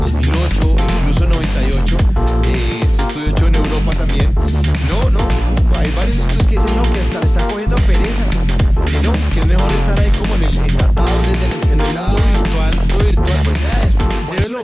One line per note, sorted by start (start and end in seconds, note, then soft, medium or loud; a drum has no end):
0.00 0.48 D2 loud
0.07 maracas medium
0.23 closed hi-hat medium
0.23 maracas medium
0.34 snare loud
0.34 closed hi-hat medium
0.34 maracas soft
0.51 0.87 G1 loud
0.51 snare soft
0.61 kick loud
0.61 maracas medium
0.78 0.97 A#3 medium
0.78 0.97 F4 medium
0.78 0.97 G4 medium
0.78 0.97 A4 loud
0.78 closed hi-hat medium
0.78 maracas medium
0.89 1.42 F1 loud
0.89 snare medium
0.89 closed hi-hat medium
0.89 maracas soft
1.16 kick loud
1.16 maracas loud
1.33 closed hi-hat medium
1.33 maracas medium
1.44 1.70 G1 medium
1.44 snare loud
1.44 closed hi-hat medium
1.44 maracas soft
1.72 1.98 F1 medium
1.72 maracas medium
1.88 closed hi-hat medium
1.88 maracas medium
1.99 2.14 G1 loud
1.99 kick loud
1.99 closed hi-hat medium
1.99 maracas soft
2.16 2.69 A#1 loud
2.16 2.95 A#3 medium
2.16 2.95 F4 medium
2.16 2.95 G4 medium
2.16 2.95 A4 loud
2.27 maracas loud
2.43 closed hi-hat medium
2.43 maracas medium
2.54 snare loud
2.54 closed hi-hat medium
2.54 maracas soft
2.71 snare soft
2.82 kick loud
2.82 maracas medium
2.99 3.08 A#3 loud
2.99 3.08 F4 medium
2.99 3.08 G4 medium
2.99 3.08 A#4 loud
2.99 closed hi-hat medium
2.99 maracas medium
3.09 closed hi-hat medium
3.09 maracas soft
3.26 3.63 G1 loud
3.37 kick loud
3.37 maracas medium
3.54 3.72 A#3 medium
3.54 3.72 F4 medium
3.54 3.72 G4 medium
3.54 3.72 A4 medium
3.54 closed hi-hat medium
3.54 maracas medium
3.64 3.90 G1 medium
3.64 snare loud
3.64 closed hi-hat medium
3.64 maracas soft
3.91 4.33 F1 loud
3.91 snare medium
3.91 maracas medium
4.08 closed hi-hat medium
4.08 maracas medium
4.19 kick loud
4.19 closed hi-hat soft
4.19 maracas soft
4.36 4.89 D2 loud
4.36 4.46 A#3 medium
4.36 4.46 F4 medium
4.36 4.46 G4 medium
4.36 4.46 A4 medium
4.48 maracas loud
4.64 closed hi-hat medium
4.64 maracas medium
4.75 snare loud
4.75 closed hi-hat medium
4.75 maracas soft
4.92 5.28 G1 loud
4.92 snare soft
5.01 kick loud
5.01 maracas medium
5.18 5.37 A#3 medium
5.18 5.37 F4 medium
5.18 5.37 G4 medium
5.18 5.37 A4 loud
5.18 kick medium
5.18 closed hi-hat medium
5.18 maracas medium
5.29 5.86 A#1 loud
5.29 snare medium
5.29 closed hi-hat medium
5.29 maracas soft
5.57 kick loud
5.57 maracas loud
5.73 closed hi-hat medium
5.73 maracas medium
5.84 6.10 A1 loud
5.84 snare loud
5.84 closed hi-hat medium
5.84 maracas soft
6.02 snare soft
6.12 6.38 F1 loud
6.12 maracas medium
6.29 closed hi-hat medium
6.29 maracas medium
6.39 6.54 G1 loud
6.39 kick loud
6.39 closed hi-hat soft
6.39 maracas soft
6.56 7.09 A#1 loud
6.56 7.35 A#3 medium
6.56 7.35 F4 medium
6.56 7.35 G4 medium
6.56 7.35 A4 loud
6.67 open hi-hat medium
6.67 maracas medium
6.84 closed hi-hat medium
6.84 maracas medium
6.94 snare loud
6.94 closed hi-hat medium
6.94 maracas soft
7.12 snare soft
7.22 kick loud
7.22 maracas medium
7.39 7.49 A#3 medium
7.39 7.49 F4 medium
7.39 7.49 G4 medium
7.39 7.49 A#4 loud
7.39 closed hi-hat medium
7.39 maracas medium
7.48 closed hi-hat medium
7.48 maracas soft
7.66 8.03 G1 loud
7.77 kick loud
7.77 open hi-hat medium
7.77 maracas medium
7.94 8.12 A#3 medium
7.94 8.13 F4 medium
7.94 8.13 G4 medium
7.94 8.13 A4 medium
7.94 closed hi-hat medium
7.94 maracas medium
8.04 8.30 G1 loud
8.04 snare loud
8.04 closed hi-hat soft
8.04 maracas soft
8.32 8.74 F1 loud
8.32 snare soft
8.32 maracas medium
8.49 closed hi-hat medium
8.49 maracas soft
8.59 kick loud
8.59 closed hi-hat soft
8.59 maracas soft
8.76 9.29 D2 loud
8.76 8.86 A#3 medium
8.76 8.86 F4 medium
8.76 8.86 G4 medium
8.76 8.86 A4 medium
8.87 open hi-hat medium
8.87 maracas medium
9.04 closed hi-hat medium
9.04 maracas soft
9.14 snare loud
9.14 closed hi-hat medium
9.14 maracas soft
9.31 9.68 G1 loud
9.31 snare soft
9.42 kick loud
9.42 maracas medium
9.59 9.77 A#3 medium
9.59 9.77 F4 medium
9.59 9.77 G4 medium
9.59 9.77 A4 loud
9.59 closed hi-hat medium
9.59 maracas soft
9.69 10.23 F1 loud
9.69 snare medium
9.69 closed hi-hat soft
9.69 maracas soft
9.96 kick loud
9.96 open hi-hat medium
9.96 maracas loud
10.14 closed hi-hat medium
10.14 maracas soft
10.24 10.51 G1 loud
10.24 snare loud
10.24 closed hi-hat medium
10.24 maracas soft
10.52 10.78 F1 loud
10.52 maracas medium
10.69 closed hi-hat medium
10.69 maracas soft
10.79 10.94 G1 loud
10.79 kick loud
10.79 closed hi-hat medium
10.79 maracas soft
10.96 11.49 A#1 loud
10.96 11.75 A#3 medium
10.96 11.75 F4 medium
10.96 11.75 G4 medium
10.96 11.75 A4 loud
11.07 open hi-hat medium
11.07 maracas medium
11.24 closed hi-hat medium
11.24 maracas medium
11.34 snare loud
11.34 closed hi-hat medium
11.34 maracas soft
11.51 snare soft
11.62 kick loud
11.62 maracas medium
11.79 11.89 A#3 loud
11.79 11.89 F4 medium
11.79 11.89 G4 medium
11.79 11.89 A#4 loud
11.79 closed hi-hat soft
11.79 maracas soft
11.81 closed hi-hat soft
11.84 closed hi-hat soft
11.86 closed hi-hat soft
11.88 closed hi-hat medium
11.90 closed hi-hat medium
11.90 maracas soft
12.07 12.43 G1 loud
12.17 kick loud
12.17 open hi-hat medium
12.17 maracas loud
12.34 12.53 A#3 medium
12.34 12.53 F4 medium
12.34 12.53 G4 medium
12.34 12.53 A4 medium
12.34 closed hi-hat medium
12.34 maracas soft
12.45 12.71 G1 loud
12.45 snare loud
12.45 closed hi-hat medium
12.45 maracas soft
12.72 13.14 F1 loud
12.72 snare medium
12.72 maracas medium
12.89 closed hi-hat medium
12.89 maracas soft
13.00 kick loud
13.00 closed hi-hat medium
13.00 maracas soft
13.17 13.70 D2 loud
13.17 13.27 A#3 medium
13.17 13.27 F4 medium
13.17 13.27 G4 medium
13.17 13.27 A4 medium
13.27 open hi-hat medium
13.27 maracas medium
13.44 closed hi-hat medium
13.44 maracas medium
13.55 snare loud
13.55 closed hi-hat medium
13.55 maracas soft
13.72 14.09 G1 loud
13.72 snare soft
13.81 kick loud
13.81 maracas medium
13.99 14.18 A#3 medium
13.99 14.18 F4 medium
13.99 14.18 G4 medium
13.99 14.18 A4 loud
13.99 kick medium
13.99 closed hi-hat medium
13.99 maracas soft
14.10 snare medium
14.10 closed hi-hat medium
14.10 maracas soft
14.37 14.44 G1 loud
14.37 kick loud
14.37 open hi-hat medium
14.37 maracas medium